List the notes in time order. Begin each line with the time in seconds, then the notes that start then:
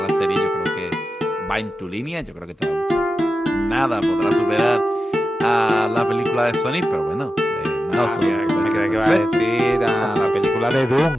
Already playing: F4 A4
0.09 G4
0.36 A4
0.66 B4
0.92 B4
1.21 A4
2.62 G4
2.90 F4
3.19 E4
3.46 D4
4.02 E4
4.22 G4
4.31 F4
4.59 G4
5.13 A4
5.40 G4
5.69 F4
5.97 G4
6.25 A4
6.54 A4
6.82 G4
7.37 A4
7.65 G4
7.93 F4
8.21 E4
8.49 D4
9.06 E4
9.33 F4
9.59 G4
9.87 A4
10.16 G4
10.44 A4
10.71 B4
10.98 B4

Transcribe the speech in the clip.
la serie yo creo que va en tu línea, yo creo que te va a gustar. Nada podrá superar a la película de Sonic, pero bueno, eh, no Ah, todo mira, me creía que iba a decir a la película de Doom